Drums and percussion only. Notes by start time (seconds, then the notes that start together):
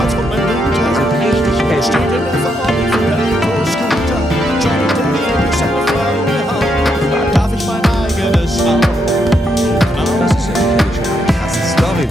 0.22 high bongo
0.37 high conga
0.71 high conga
0.86 high bongo
0.96 clap
1.11 high conga
1.45 low conga
1.60 high conga
1.70 high bongo, low conga
1.94 clap, high conga
2.19 high bongo
2.33 high conga
2.68 high conga
2.93 clap
3.07 high conga
3.43 low conga
3.56 high conga
3.66 high bongo, low conga
3.91 clap, high conga
4.17 high bongo
4.30 high conga
4.65 high conga
4.80 high bongo
4.90 clap
5.04 high conga
5.39 low conga
5.53 high conga
5.63 high bongo, low conga
5.88 clap, high conga
6.13 high bongo
6.27 high conga
6.51 low conga
6.62 high conga
6.87 clap
7.01 high conga
7.36 kick
7.60 open hi-hat
7.85 kick, clap
8.09 open hi-hat
8.34 kick
8.59 open hi-hat
8.83 kick, clap
9.08 open hi-hat
9.32 kick
9.57 open hi-hat
9.81 kick, clap
10.06 open hi-hat
10.31 kick
10.55 open hi-hat
10.80 kick, clap
11.04 open hi-hat
11.29 kick
11.54 open hi-hat
11.78 kick, clap